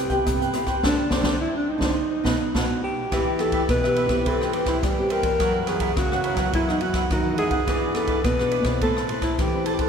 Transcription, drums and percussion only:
0.10 kick, closed hi-hat
0.26 kick, cross-stick, closed hi-hat
0.42 closed hi-hat
0.53 cross-stick, closed hi-hat
0.66 kick, cross-stick, closed hi-hat
0.83 kick, snare
1.11 kick, snare
1.24 kick, snare
1.81 kick, snare
2.25 kick, snare
2.55 kick, snare
3.12 kick, cross-stick, ride
3.39 cross-stick, ride
3.52 kick, ride
3.69 kick, cross-stick, ride
3.84 cross-stick
3.96 ride
4.09 kick, cross-stick, ride
4.26 kick, ride
4.41 cross-stick
4.53 ride
4.66 kick, cross-stick, ride
4.83 kick, cross-stick, ride
5.10 ride
5.23 kick, ride
5.40 kick, cross-stick, ride
5.67 cross-stick, ride
5.80 kick, ride
5.97 kick, cross-stick, ride
6.12 cross-stick
6.24 ride
6.37 kick, cross-stick, ride
6.53 kick, ride
6.69 cross-stick
6.81 ride
6.94 kick, cross-stick, ride
7.10 kick, cross-stick, ride
7.38 ride
7.51 kick, ride
7.67 kick, cross-stick, ride
7.95 cross-stick, ride
8.07 kick, ride
8.24 kick, cross-stick, ride
8.39 cross-stick
8.51 ride
8.64 kick, cross-stick, ride
8.81 kick, ride
8.96 cross-stick
9.09 ride
9.22 kick, cross-stick, ride
9.39 kick, cross-stick, ride
9.66 ride
9.79 kick, ride

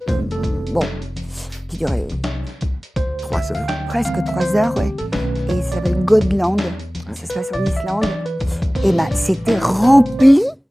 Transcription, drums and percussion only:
0.08 kick, closed hi-hat, shaker
0.31 closed hi-hat, shaker
0.43 kick, closed hi-hat, shaker
0.67 closed hi-hat, shaker
0.80 snare, closed hi-hat, shaker
1.02 closed hi-hat, shaker
1.16 closed hi-hat, high conga, low conga, shaker
1.37 closed hi-hat, shaker
1.52 closed hi-hat, shaker
1.75 closed hi-hat, shaker
1.87 kick, closed hi-hat, shaker
2.09 closed hi-hat, high conga, shaker
2.23 snare, closed hi-hat, shaker
2.47 snare, closed hi-hat, shaker
2.61 kick, closed hi-hat, low conga, shaker
2.83 closed hi-hat, shaker
2.96 kick, closed hi-hat, shaker
3.19 closed hi-hat, shaker
3.32 kick, closed hi-hat, shaker
3.55 closed hi-hat, shaker
3.68 snare, closed hi-hat, shaker
3.90 closed hi-hat, shaker
4.04 closed hi-hat, high conga, low conga, shaker
4.26 closed hi-hat, shaker
4.41 closed hi-hat, shaker
4.64 closed hi-hat, shaker
4.76 kick, closed hi-hat, shaker
4.98 closed hi-hat, high conga, shaker
5.13 snare, closed hi-hat, shaker
5.35 snare, closed hi-hat, shaker
5.50 kick, closed hi-hat, low conga, shaker
5.72 closed hi-hat, shaker
5.85 kick, closed hi-hat, shaker
6.08 closed hi-hat, shaker
6.21 kick, closed hi-hat, shaker
6.44 closed hi-hat, shaker
6.58 snare, closed hi-hat, shaker
6.79 closed hi-hat, shaker
6.95 closed hi-hat, high conga, low conga, shaker
7.16 closed hi-hat, shaker
7.30 closed hi-hat, low conga, shaker
7.53 closed hi-hat, shaker
7.66 kick, closed hi-hat, shaker
7.88 closed hi-hat, high conga, shaker
8.02 snare, closed hi-hat, shaker
8.26 closed hi-hat, shaker
8.40 kick, closed hi-hat, low conga, shaker
8.62 kick, closed hi-hat, shaker
8.75 kick, closed hi-hat, crash, shaker
8.98 closed hi-hat, shaker
9.11 kick, closed hi-hat, shaker
9.34 closed hi-hat, high conga, shaker
9.48 snare, closed hi-hat, shaker
9.69 closed hi-hat, shaker
9.84 closed hi-hat, low conga, shaker
10.06 closed hi-hat, shaker
10.20 closed hi-hat, low conga, shaker

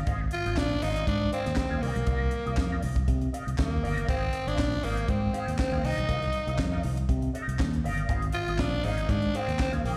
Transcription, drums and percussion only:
0.07 kick, closed hi-hat
0.31 closed hi-hat
0.46 closed hi-hat
0.57 kick, snare, clap
0.82 open hi-hat
0.96 closed hi-hat
1.07 kick, closed hi-hat
1.33 closed hi-hat
1.46 snare, closed hi-hat
1.56 kick, snare, clap
1.83 open hi-hat
1.96 closed hi-hat
2.07 kick, closed hi-hat
2.31 closed hi-hat
2.47 closed hi-hat
2.57 kick, snare, clap
2.82 open hi-hat
2.96 kick, closed hi-hat
3.08 kick, closed hi-hat
3.21 closed hi-hat
3.34 closed hi-hat
3.48 closed hi-hat
3.58 kick, snare, clap
3.85 open hi-hat
3.98 closed hi-hat
4.09 kick, closed hi-hat
4.33 closed hi-hat
4.48 closed hi-hat
4.58 kick, snare, clap
4.83 open hi-hat
4.97 closed hi-hat
5.08 kick, closed hi-hat
5.34 closed hi-hat
5.48 closed hi-hat
5.58 kick, snare, clap
5.85 open hi-hat
5.98 closed hi-hat
6.09 kick, closed hi-hat
6.22 closed hi-hat
6.33 closed hi-hat
6.48 closed hi-hat
6.58 kick, snare, clap
6.83 open hi-hat
6.97 closed hi-hat
7.09 kick, closed hi-hat
7.22 closed hi-hat
7.35 closed hi-hat
7.49 closed hi-hat
7.59 kick, snare, clap
7.73 closed hi-hat
7.86 open hi-hat
7.98 closed hi-hat
8.09 kick, closed hi-hat
8.22 closed hi-hat
8.32 closed hi-hat
8.48 closed hi-hat
8.58 kick, snare, clap
8.84 open hi-hat
8.98 closed hi-hat
9.09 kick, closed hi-hat
9.22 closed hi-hat
9.35 closed hi-hat
9.49 closed hi-hat
9.59 kick, snare, clap
9.73 closed hi-hat
9.85 open hi-hat

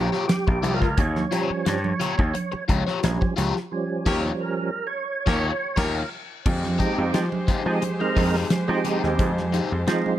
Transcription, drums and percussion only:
0.13 snare
0.29 snare, closed hi-hat, muted conga, high conga
0.48 kick, muted conga
0.63 closed hi-hat, high conga
0.82 kick, snare
0.97 kick, closed hi-hat, low conga
1.16 snare, high conga
1.32 closed hi-hat
1.66 snare, closed hi-hat, muted conga
1.84 muted conga, high conga
2.00 snare, closed hi-hat, low conga
2.19 kick
2.35 closed hi-hat, high conga
2.52 muted conga
2.69 kick, closed hi-hat, high conga
2.88 snare
3.03 snare, closed hi-hat, muted conga, high conga
3.22 kick, muted conga
3.37 closed hi-hat, high conga
3.56 snare
4.06 kick, snare, crash
5.27 kick, snare
5.77 kick, snare, crash
6.46 kick, crash, muted conga, low conga
6.64 snare, high conga
6.80 kick, closed hi-hat
7.14 snare, closed hi-hat, muted conga
7.32 muted conga, high conga
7.48 kick, snare, closed hi-hat, low conga
7.82 closed hi-hat, muted conga, high conga
8.01 muted conga
8.17 kick, open hi-hat, high conga
8.35 snare
8.50 snare, closed hi-hat, high conga
8.85 closed hi-hat, high conga, low conga
9.03 snare
9.19 kick, closed hi-hat, muted conga, low conga
9.38 snare, high conga
9.54 closed hi-hat
9.88 snare, closed hi-hat, muted conga
10.06 high conga

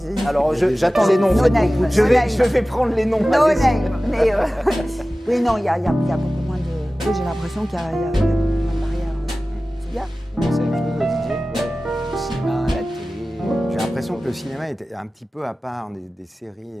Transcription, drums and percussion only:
0.16 brush sweep, snare, hi-hat pedal
1.29 brush sweep
2.43 brush sweep, snare, hi-hat pedal
3.57 brush sweep
4.70 brush sweep, snare, hi-hat pedal
5.47 snare
5.85 brush sweep
7.00 brush sweep, snare, hi-hat pedal
7.77 snare
8.14 brush sweep, snare
9.28 brush sweep, snare, hi-hat pedal
10.41 brush sweep, snare
11.54 brush sweep, snare, hi-hat pedal
12.30 snare
12.68 brush sweep, snare
13.79 brush sweep, snare, hi-hat pedal

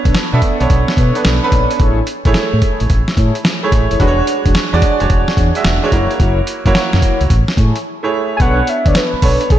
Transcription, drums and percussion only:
0.05 kick, closed hi-hat
0.15 snare, closed hi-hat
0.42 kick, closed hi-hat
0.60 closed hi-hat
0.70 kick, closed hi-hat
0.88 snare
0.97 kick, closed hi-hat
1.15 closed hi-hat
1.25 snare, closed hi-hat
1.52 kick, closed hi-hat
1.71 closed hi-hat
1.80 kick, closed hi-hat
2.07 closed hi-hat
2.25 kick, closed hi-hat
2.34 snare, closed hi-hat
2.62 kick, closed hi-hat
2.80 closed hi-hat
2.90 kick, closed hi-hat
3.08 snare
3.17 kick, closed hi-hat
3.35 closed hi-hat
3.45 snare, closed hi-hat
3.72 kick, closed hi-hat
3.91 closed hi-hat
4.00 kick, closed hi-hat
4.27 closed hi-hat
4.46 kick, closed hi-hat
4.55 snare, closed hi-hat
4.82 kick, closed hi-hat
5.00 closed hi-hat
5.10 kick, closed hi-hat
5.28 snare
5.37 kick, closed hi-hat
5.55 closed hi-hat
5.65 snare, closed hi-hat
5.92 kick, closed hi-hat
6.11 closed hi-hat
6.20 kick, closed hi-hat
6.47 closed hi-hat
6.66 kick, closed hi-hat
6.75 snare, closed hi-hat
6.93 snare
7.02 kick, closed hi-hat
7.21 closed hi-hat
7.30 kick, closed hi-hat
7.48 snare
7.57 kick, closed hi-hat
7.76 closed hi-hat
8.40 kick, closed hi-hat
8.67 closed hi-hat
8.86 kick, closed hi-hat
8.95 snare, closed hi-hat
9.22 kick, open hi-hat
9.41 closed hi-hat
9.50 kick, closed hi-hat

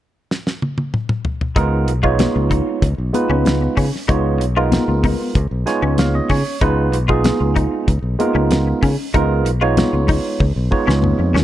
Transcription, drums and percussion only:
0.31 snare
0.47 snare
0.62 high tom
0.78 high tom
0.94 mid tom
1.09 mid tom
1.25 floor tom
1.41 floor tom
1.56 kick, closed hi-hat, muted conga
1.88 closed hi-hat
2.04 kick
2.19 snare, closed hi-hat, muted conga, high conga
2.51 kick, closed hi-hat
2.82 kick, closed hi-hat, muted conga
3.14 closed hi-hat, muted conga, high conga
3.45 snare, closed hi-hat, high conga
3.77 kick, open hi-hat
3.96 snare
4.09 kick, closed hi-hat, muted conga
4.41 closed hi-hat
4.72 snare, closed hi-hat, muted conga, high conga, low conga
5.04 kick, open hi-hat, high conga, low conga
5.35 kick, closed hi-hat
5.67 snare, closed hi-hat, muted conga
5.98 snare, closed hi-hat, high conga
6.30 kick, open hi-hat
6.61 kick, closed hi-hat
6.93 closed hi-hat
7.09 kick
7.24 snare, closed hi-hat, muted conga, high conga
7.56 kick, closed hi-hat
7.88 kick, closed hi-hat, muted conga
8.20 closed hi-hat, muted conga, high conga
8.51 snare, closed hi-hat, high conga
8.83 kick, open hi-hat
9.14 kick, closed hi-hat, muted conga
9.46 closed hi-hat
9.77 snare, closed hi-hat, muted conga, high conga, low conga
10.08 kick, open hi-hat, high conga, low conga
10.40 kick, high tom, muted conga
10.71 kick, muted conga
10.89 snare
11.02 mid tom, high conga
11.36 snare

